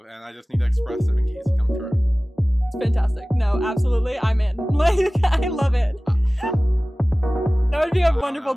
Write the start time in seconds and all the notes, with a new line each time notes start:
0.53 kick
0.76 A#4, open hi-hat
0.89 A#3 D#4 F#4 A#4
1.00 kick
1.23 open hi-hat
1.35 C#5
1.46 C#5, kick
1.69 A#3 D#4 F#4 C#5, open hi-hat
1.81 C#5
1.92 kick
2.15 open hi-hat
2.38 kick
2.61 F#5, open hi-hat
2.74 A#3 D#4 F#4 F#5
2.84 kick
3.07 open hi-hat
3.20 F#5
3.30 F#5, kick
3.53 A#3 D#4 F#4, open hi-hat
3.77 kick
4.00 open hi-hat
4.23 kick
4.46 open hi-hat
4.58 A#3 D#4 F#4
4.69 kick
4.92 open hi-hat
5.15 kick
5.38 A#3 D#4 F#4, open hi-hat
5.61 kick
5.84 open hi-hat
6.07 kick
6.30 open hi-hat
6.43 A#3 D#4 F#4
6.53 kick
6.76 open hi-hat
7.00 kick
7.12 kick
7.23 A#3 D#4 F#4, open hi-hat
7.35 A#3 D#4 F#4
7.46 kick
7.69 open hi-hat
7.92 kick
8.15 A#4, open hi-hat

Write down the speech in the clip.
and I just need to express them in case it come true. It's fantastic. No, absolutely, I'm in. Like, I love it. Uh, That would be I a don't wonderful